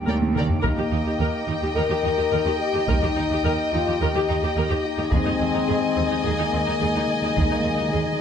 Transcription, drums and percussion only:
0.07 taiko high
0.22 taiko high
0.36 taiko mid
0.49 taiko low
0.64 taiko
2.88 taiko
5.12 taiko
7.37 taiko

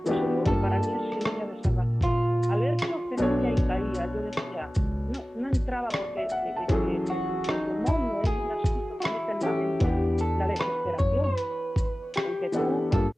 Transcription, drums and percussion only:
0.06 shaker
0.46 kick, closed hi-hat
0.83 shaker
1.12 cross-stick
1.21 closed hi-hat
1.26 cross-stick
1.64 kick, shaker
2.01 kick, closed hi-hat
2.43 shaker
2.79 cross-stick, closed hi-hat
3.18 shaker
3.57 kick, closed hi-hat
3.95 shaker
4.33 closed hi-hat
4.37 cross-stick
4.75 kick, shaker
5.14 closed hi-hat
5.53 kick, shaker
5.90 cross-stick, closed hi-hat
6.29 shaker
6.69 kick, closed hi-hat
7.06 shaker
7.44 closed hi-hat
7.49 cross-stick
7.86 kick, closed hi-hat, shaker
8.24 kick, closed hi-hat
8.64 kick, closed hi-hat, shaker
9.02 cross-stick, closed hi-hat
9.41 shaker
9.80 kick, closed hi-hat
10.18 shaker
10.56 closed hi-hat
10.61 cross-stick
10.99 kick, shaker
11.38 closed hi-hat
11.76 kick, shaker
12.14 cross-stick, closed hi-hat
12.53 shaker
12.92 kick, closed hi-hat

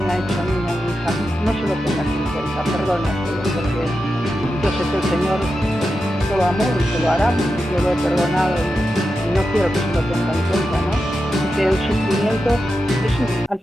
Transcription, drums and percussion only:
0.09 closed hi-hat
0.29 snare, closed hi-hat, tambourine
0.48 kick, closed hi-hat
0.68 closed hi-hat
0.88 closed hi-hat
1.08 snare, closed hi-hat, tambourine
1.27 closed hi-hat
1.46 kick, closed hi-hat
1.66 closed hi-hat
1.87 snare, closed hi-hat, tambourine
2.06 kick, closed hi-hat
2.26 kick, closed hi-hat
2.46 closed hi-hat
2.66 snare, closed hi-hat, tambourine
2.85 closed hi-hat
3.05 kick, closed hi-hat
3.25 closed hi-hat
3.45 snare, closed hi-hat, tambourine
3.64 kick, closed hi-hat
3.86 snare
4.25 snare
4.43 floor tom
4.63 kick, crash, tambourine
4.82 closed hi-hat, tambourine
5.02 snare, closed hi-hat, tambourine
5.21 closed hi-hat, tambourine
5.42 kick, closed hi-hat
5.62 kick, closed hi-hat, tambourine
5.71 tambourine
5.81 snare, closed hi-hat, tambourine
6.01 closed hi-hat, tambourine
6.20 kick, closed hi-hat, tambourine
6.40 closed hi-hat, tambourine
6.60 snare, closed hi-hat, tambourine
6.71 tambourine
6.80 kick, tambourine, crash
7.19 kick, closed hi-hat, tambourine
7.30 tambourine
7.39 snare, closed hi-hat, tambourine
7.58 closed hi-hat, tambourine
7.78 kick, closed hi-hat, tambourine
7.98 closed hi-hat, tambourine
8.17 snare, closed hi-hat, tambourine
8.36 closed hi-hat, tambourine
8.48 tambourine
8.56 kick, closed hi-hat
8.76 kick, closed hi-hat, tambourine
8.87 tambourine
8.96 snare, closed hi-hat, tambourine
9.16 closed hi-hat, tambourine
9.35 kick, closed hi-hat, tambourine
9.55 closed hi-hat, tambourine
9.74 snare, closed hi-hat, tambourine
9.86 tambourine
9.94 kick, closed hi-hat, tambourine
10.14 closed hi-hat, tambourine
10.33 closed hi-hat
10.45 tambourine
10.53 snare, closed hi-hat, tambourine
10.73 kick, closed hi-hat, tambourine
10.92 kick, tambourine, crash
11.13 closed hi-hat, tambourine
11.32 snare, closed hi-hat, tambourine
11.52 closed hi-hat, tambourine
11.71 kick, closed hi-hat
11.91 kick, closed hi-hat, tambourine
12.00 tambourine
12.10 snare, closed hi-hat, tambourine
12.30 closed hi-hat, tambourine
12.49 kick, closed hi-hat, tambourine
12.69 closed hi-hat, tambourine
12.88 snare, closed hi-hat, tambourine
13.08 kick, closed hi-hat, tambourine
13.19 tambourine
13.28 closed hi-hat

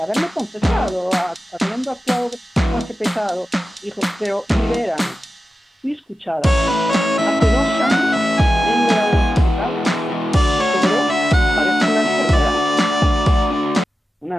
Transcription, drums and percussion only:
0.14 snare, ride, tambourine
0.39 ride
0.63 kick, snare, ride
0.88 ride
1.11 snare, ride, tambourine
1.36 ride
1.60 snare, ride
1.84 ride
2.08 snare, ride, tambourine
2.33 ride
2.56 kick, snare, ride
2.81 ride
3.04 snare, ride, tambourine
3.29 ride
3.52 snare, ride
3.77 ride
4.01 snare, ride, tambourine
4.25 ride
4.49 kick, snare, ride
4.74 ride
4.98 snare, ride, tambourine
5.23 ride
6.44 kick, open hi-hat, crash
6.93 snare, open hi-hat
7.42 kick, open hi-hat
7.90 snare, open hi-hat
8.40 kick, open hi-hat
8.89 snare, open hi-hat
9.13 kick
9.36 kick, open hi-hat
9.85 snare, open hi-hat
10.34 kick, crash
10.82 snare, open hi-hat
11.31 kick, open hi-hat
11.80 snare, open hi-hat
12.29 kick, open hi-hat
12.77 snare, open hi-hat
13.02 kick
13.26 kick, open hi-hat
13.75 snare, open hi-hat

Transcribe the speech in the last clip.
haberme confesado, habiendo actuado con ese pecado. Dijo, pero libérame. Fui escuchada. Hace dos años que me he liberado de ese pecado, pero padezco una enfermedad. Una